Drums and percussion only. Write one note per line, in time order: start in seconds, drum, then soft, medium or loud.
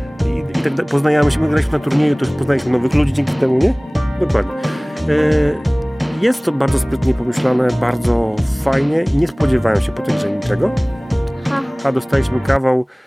0.19 kick loud
0.19 closed hi-hat medium
0.19 sleigh bells medium
0.54 snare loud
0.54 closed hi-hat medium
0.54 sleigh bells soft
0.88 closed hi-hat medium
0.88 sleigh bells medium
1.22 kick loud
1.22 closed hi-hat medium
1.22 sleigh bells medium
1.57 kick medium
1.57 closed hi-hat medium
1.57 sleigh bells medium
1.91 snare loud
1.91 closed hi-hat loud
1.91 sleigh bells medium
2.24 closed hi-hat medium
2.24 sleigh bells medium
2.59 closed hi-hat loud
2.59 sleigh bells soft
2.92 kick loud
2.92 closed hi-hat medium
2.92 sleigh bells medium
3.15 snare soft
3.27 snare loud
3.27 closed hi-hat medium
3.27 sleigh bells medium
3.61 kick medium
3.61 closed hi-hat medium
3.61 sleigh bells medium
3.95 kick loud
3.95 closed hi-hat medium
3.95 sleigh bells medium
4.29 kick medium
4.29 closed hi-hat medium
4.29 sleigh bells medium
4.63 snare loud
4.63 closed hi-hat loud
4.63 sleigh bells soft
4.97 closed hi-hat medium
4.97 sleigh bells medium
5.31 kick medium
5.31 closed hi-hat medium
5.31 sleigh bells soft
5.65 kick loud
5.65 closed hi-hat medium
5.65 sleigh bells medium
6.00 snare loud
6.00 closed hi-hat medium
6.00 sleigh bells soft
6.34 closed hi-hat medium
6.34 sleigh bells medium
6.68 kick loud
6.68 closed hi-hat medium
6.68 sleigh bells medium
7.02 kick loud
7.02 closed hi-hat medium
7.02 sleigh bells medium
7.36 snare loud
7.36 closed hi-hat loud
7.36 sleigh bells medium
7.69 closed hi-hat medium
7.69 sleigh bells medium
8.04 kick loud
8.04 closed hi-hat medium
8.04 sleigh bells soft
8.38 kick loud
8.38 closed hi-hat medium
8.38 sleigh bells medium
8.61 snare soft
8.72 snare loud
8.72 closed hi-hat medium
8.72 sleigh bells medium
9.06 kick medium
9.06 closed hi-hat medium
9.06 sleigh bells medium
9.41 kick loud
9.41 closed hi-hat medium
9.41 sleigh bells medium
9.75 kick loud
9.75 closed hi-hat medium
9.75 sleigh bells medium
10.09 snare loud
10.09 closed hi-hat loud
10.09 sleigh bells medium
10.42 closed hi-hat medium
10.42 sleigh bells medium
10.77 kick loud
10.77 closed hi-hat loud
10.77 sleigh bells medium
11.10 kick loud
11.10 closed hi-hat medium
11.10 sleigh bells medium
11.45 snare loud
11.45 closed hi-hat medium
11.45 sleigh bells soft
11.79 closed hi-hat medium
11.79 sleigh bells medium
12.13 kick loud
12.13 closed hi-hat loud
12.13 sleigh bells medium
12.47 kick medium
12.47 closed hi-hat medium
12.47 sleigh bells medium